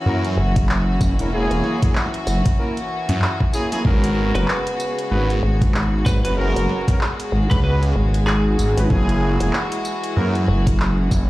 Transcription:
Already playing: string section E3 C#4 F#4
0.06 detuned saw bass F#2, horn section A#3 C#4 E4 A#4
0.25 closed hi-hat
0.38 wobble bass F#1
0.56 kick, closed hi-hat
0.69 clap
1.01 detuned saw bass F#1, kick, snare, tambourine
1.19 detuned saw bass E1, horn section A#3 C#4 E4 A#4, closed hi-hat
1.32 horn section A#3 C#4 E4 G#4
1.51 wobble bass E1, closed hi-hat
1.64 snare
1.82 horn section A#3 C#4 E4 G#4, kick, snare, closed hi-hat
1.85 snare
1.91 snare
1.95 clap, snare
2.02 snare
2.06 snare
2.14 closed hi-hat
2.27 wobble bass F#1, tambourine
2.46 kick, closed hi-hat
2.58 horn section A#3 C#4 E4 A#4
2.77 closed hi-hat
3.09 detuned saw bass F#2, closed hi-hat
3.22 clap
3.40 kick
3.53 horn section A#3 C#4 E4 G#4, tambourine
3.72 horn section A#3 C#4 E4 G#4, snare, closed hi-hat
3.85 detuned saw bass G#1, string section C#3 G#3 B3, horn section B3 C#4 F#4 A#4, kick
4.04 closed hi-hat
4.35 wobble bass F#1, horn section B3 C#4 F#4 A#4, lead electric guitar B4, closed hi-hat
4.48 clap
4.67 closed hi-hat
4.80 tambourine
4.99 closed hi-hat
5.11 detuned saw bass G#1, horn section B3 C#4 F#4 B4
5.30 closed hi-hat
5.43 wobble bass G#1
5.61 kick, closed hi-hat
5.74 clap
6.06 detuned saw bass G#1, lead electric guitar B4, kick, snare, tambourine
6.25 detuned saw bass F#1, horn section B3 C#4 F#4 B4, lead electric guitar B4, closed hi-hat
6.38 horn section B3 C#4 F#4 A#4
6.56 wobble bass F#1, closed hi-hat
6.69 snare
6.88 horn section B3 C#4 F#4 A#4, kick, snare, closed hi-hat
7.01 clap
7.20 closed hi-hat
7.32 wobble bass G#1
7.51 detuned saw bass C#2, lead electric guitar B4, kick, closed hi-hat
7.64 horn section B3 C#4 F#4 B4, lead electric guitar B4
7.83 closed hi-hat
7.96 wobble bass G#1
8.14 closed hi-hat
8.27 lead electric guitar G#4, clap
8.59 detuned saw bass G#1, tambourine
8.77 wobble bass G#1, horn section B3 C#4 F#4 B4, snare, closed hi-hat
8.90 detuned saw bass F#1, string section E3 F#4, horn section A#3 C#4 E4 G#4, kick
9.09 closed hi-hat
9.40 wobble bass E1, horn section A#3 C#4 E4 G#4, closed hi-hat
9.53 clap
9.72 closed hi-hat
9.85 tambourine
10.04 closed hi-hat
10.16 detuned saw bass F#2, horn section A#3 C#4 E4 A#4
10.35 closed hi-hat
10.48 wobble bass F#1
10.67 kick, closed hi-hat
10.80 clap
11.11 detuned saw bass F#1, kick, snare, tambourine

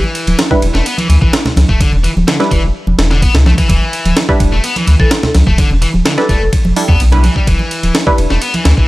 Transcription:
Already playing: distorted electric guitar E3
0.04 muted conga
0.15 ride
0.27 sub bass D1, ride, high conga
0.39 snare, ride
0.51 synth stab G3 D4 E4 B4, kick
0.62 sub bass E1, ride, muted conga
0.74 sub bass E1, distorted electric guitar A3, snare
0.85 distorted electric guitar B3, ride
0.98 distorted electric guitar E3, ride, high conga
1.09 sub bass D2, distorted electric guitar E3, ride, muted conga
1.22 sub bass A1, distorted electric guitar E3, kick
1.33 snare, ride
1.45 snare, low conga
1.56 sub bass C#2, snare, ride, high conga
1.69 sub bass E1, distorted electric guitar A3, kick
1.80 sub bass E1, distorted electric guitar D3, kick, ride
1.93 sub bass E1, muted conga
2.04 distorted electric guitar E3, ride
2.16 sub bass D1, high conga
2.28 distorted electric guitar D3, snare, ride
2.40 synth stab G3 D4 E4 B4, snare
2.51 sub bass E1, distorted electric guitar E3, kick, ride, muted conga
2.63 sub bass E1
2.87 sub bass E1, muted conga, high conga
2.98 sub bass E1, snare, ride
3.11 distorted electric guitar D3, snare
3.22 distorted electric guitar B3, kick, ride
3.34 sub bass C#2, snare, ride, low conga
3.46 sub bass B1, distorted electric guitar A3, snare, high conga
3.58 distorted electric guitar E3, kick, ride
3.69 sub bass E1, distorted electric guitar E3, kick, ride
3.82 muted conga
3.93 ride
4.05 sub bass D1, ride, high conga
4.17 snare, ride
4.29 synth stab G3 D4 E4 B4, kick
4.40 sub bass E1, kick, ride, muted conga
4.52 sub bass E1, distorted electric guitar A3
4.64 distorted electric guitar B3, ride
4.76 distorted electric guitar E3, ride, high conga
4.87 sub bass D2, distorted electric guitar E3, ride, muted conga
4.99 sub bass A1, distorted electric guitar E3, vibraphone A4, kick
5.11 snare, ride
5.23 snare, low conga
5.35 sub bass C#2, snare, ride, high conga
5.47 sub bass E1, distorted electric guitar A3, kick
5.58 sub bass E1, distorted electric guitar D3, kick, ride
5.71 sub bass E1, muted conga
5.82 distorted electric guitar E3, ride
5.94 sub bass D1, high conga
6.06 distorted electric guitar D3, snare, ride
6.18 synth stab G3 D4 E4 B4, vibraphone A4, snare
6.29 sub bass E1, distorted electric guitar A3, vibraphone A4, kick, ride, muted conga
6.41 sub bass E1
6.53 kick, ride
6.65 sub bass E1, muted conga, high conga
6.76 synth stab G3 D4 E4 A4, open hi-hat
6.89 sub bass E2, distorted electric guitar B3, kick
7.00 sub bass B1, ride
7.12 synth stab G3 D4 E4 B4, ride, low conga
7.24 distorted electric guitar E3, ride, high conga
7.36 distorted electric guitar G3, kick
7.47 sub bass E1, distorted electric guitar E3, kick, ride
7.59 muted conga
7.71 ride
7.83 sub bass D1, ride, high conga
7.95 snare, ride
8.07 synth stab G3 D4 E4 B4, kick
8.18 sub bass E1, ride, muted conga
8.30 sub bass E1, distorted electric guitar A3, snare
8.42 distorted electric guitar B3, ride
8.54 distorted electric guitar E3, ride, high conga
8.65 sub bass D2, distorted electric guitar E3, snare, ride, muted conga
8.77 sub bass A1, distorted electric guitar E3, kick

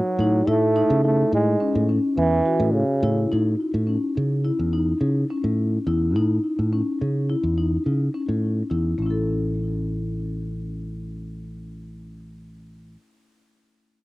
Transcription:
Already playing: trombone F#3, marimba F#4
0.19 fingered electric bass A2, marimba D#4
0.47 fingered electric bass A2, trombone A3, marimba E4
0.76 marimba D#4
0.90 fingered electric bass C#3
1.04 trombone A3
1.32 fingered electric bass A2, trombone G#3
1.60 marimba C#4
1.75 fingered electric bass A2
1.89 marimba C#4
2.17 fingered electric bass E2, trombone E3
2.46 marimba F#4
2.60 fingered electric bass A2
2.74 trombone C#3
3.03 fingered electric bass A2, marimba E4
3.32 fingered electric bass A2, marimba D#4
3.74 fingered electric bass A2
3.87 marimba C#4
4.17 fingered electric bass C#3
4.45 marimba E4
4.59 fingered electric bass E2
4.73 marimba D#4
5.01 fingered electric bass C#3
5.30 marimba C#4
5.44 fingered electric bass A2
5.87 fingered electric bass E2, marimba E4
6.16 fingered electric bass A2, marimba D#4
6.59 fingered electric bass A2
6.73 marimba C#4
7.01 fingered electric bass C#3
7.30 marimba E4
7.43 fingered electric bass E2
7.58 marimba D#4
7.86 fingered electric bass C#3
8.14 marimba C#4
8.29 fingered electric bass A2
8.70 fingered electric bass E2, marimba E4
8.98 fingered electric bass A1, marimba A3
9.02 marimba C#4
9.06 marimba E4
9.10 marimba A4

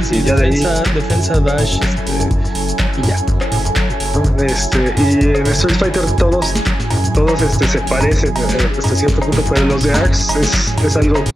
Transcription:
Already playing: analog synth pad F#3 C#4 E4 A4, ambient pad G#5
0.03 acid bass F#2, shaker
0.13 analog synth bass F#1, open hi-hat
0.27 acid bass F#2, closed hi-hat, shaker
0.37 acid bass F#2, kick, closed hi-hat, shaker
0.51 acid bass F#2, shaker
0.61 analog synth bass F#1, open hi-hat
0.75 closed hi-hat, shaker
0.85 acid bass F#3, kick, clap, closed hi-hat, shaker
1.00 shaker
1.10 analog synth bass F#2, acid bass A2, open hi-hat
1.23 closed hi-hat, shaker
1.34 acid bass F#2, kick, closed hi-hat, shaker
1.48 cross-stick, shaker
1.58 analog synth bass F#1, acid bass A2, open hi-hat
1.72 acid bass F#2, closed hi-hat, shaker
1.82 acid bass F#3, kick, clap, closed hi-hat, shaker
1.96 acid bass F#2, shaker
2.07 analog synth bass F#1, open hi-hat
2.20 acid bass F#2, closed hi-hat, shaker
2.31 acid bass F#2, kick, closed hi-hat, shaker
2.44 acid bass F#2, shaker
2.55 analog synth bass F#1, open hi-hat
2.69 closed hi-hat, shaker
2.79 acid bass F#3, kick, clap, closed hi-hat, shaker
2.93 shaker
3.03 analog synth bass F#2, acid bass A2, open hi-hat
3.17 closed hi-hat, shaker
3.28 acid bass F#2, kick, closed hi-hat, shaker
3.41 cross-stick, clap, shaker
3.52 analog synth bass F#1, acid bass A2, open hi-hat
3.65 acid bass F#2, closed hi-hat, shaker
3.76 acid bass F#3, kick, clap, closed hi-hat, shaker
3.90 acid bass F#2, shaker
4.00 analog synth bass F#1, open hi-hat
4.14 acid bass F#2, closed hi-hat, shaker
4.24 acid bass F#2, kick, closed hi-hat, shaker
4.38 acid bass F#2, shaker
4.48 analog synth bass F#1, open hi-hat
4.62 closed hi-hat, shaker
4.72 acid bass F#3, kick, clap, closed hi-hat, shaker
4.86 closed hi-hat, shaker
4.97 analog synth bass F#2, acid bass A2, open hi-hat
5.10 closed hi-hat, shaker
5.21 acid bass F#2, kick, closed hi-hat, shaker
5.35 cross-stick, shaker
5.45 analog synth bass F#1, acid bass A2, open hi-hat
5.59 acid bass F#2, closed hi-hat, shaker
5.69 acid bass F#3, kick, clap, closed hi-hat, shaker
5.83 acid bass F#2, shaker
5.94 analog synth bass F#1, open hi-hat
6.07 acid bass F#2, closed hi-hat, shaker
6.18 acid bass F#2, analog synth pad G#4, kick, closed hi-hat, shaker
6.31 acid bass F#2, shaker
6.42 analog synth bass F#1, open hi-hat, cowbell
6.55 snare, closed hi-hat, shaker
6.66 acid bass F#3, kick, clap, closed hi-hat, shaker
6.80 snare, mid tom, shaker
6.90 analog synth bass F#2, acid bass A2, open hi-hat, cowbell
7.04 closed hi-hat, mid tom, shaker
7.15 acid bass F#2, kick, closed hi-hat, shaker
7.28 cross-stick, clap, cowbell, shaker
7.39 analog synth bass F#1, acid bass A2, open hi-hat
7.52 acid bass F#2, closed hi-hat, mid tom, shaker
7.63 acid bass F#3, kick, clap, closed hi-hat, cowbell, shaker
7.76 acid bass F#2, shaker
7.87 analog synth bass F#1, open hi-hat
8.01 acid bass F#2, closed hi-hat, mid tom, cowbell, shaker
8.11 acid bass F#2, kick, closed hi-hat, shaker
8.25 acid bass F#2, shaker
8.36 analog synth bass F#1, open hi-hat, cowbell
8.49 snare, closed hi-hat, shaker
8.59 acid bass F#3, kick, clap, closed hi-hat, shaker
8.74 shaker
8.84 analog synth bass F#2, acid bass A2, open hi-hat, cowbell
8.97 closed hi-hat, shaker
9.08 acid bass F#2, kick, snare, closed hi-hat, shaker
9.22 cross-stick, cowbell, shaker
9.32 analog synth bass F#1, acid bass A2, snare, open hi-hat
9.46 acid bass F#2, closed hi-hat, shaker
9.56 acid bass F#3, kick, clap, closed hi-hat, cowbell, shaker
9.70 acid bass F#2, snare, shaker
9.81 analog synth bass F#1, mid tom, open hi-hat
9.94 acid bass F#2, snare, closed hi-hat, cowbell, shaker
10.05 acid bass F#2, kick, closed hi-hat, shaker
10.19 acid bass F#2, shaker
10.29 analog synth bass F#1, open hi-hat, cowbell
10.43 snare, closed hi-hat, shaker
10.53 acid bass F#3, kick, clap, closed hi-hat, shaker
10.67 snare, mid tom, shaker
10.78 analog synth bass F#2, acid bass A2, open hi-hat, cowbell
10.91 closed hi-hat, mid tom, shaker
11.02 acid bass F#2, kick, closed hi-hat, shaker
11.15 cross-stick, clap, cowbell, shaker
11.26 analog synth bass F#1, acid bass A2, open hi-hat

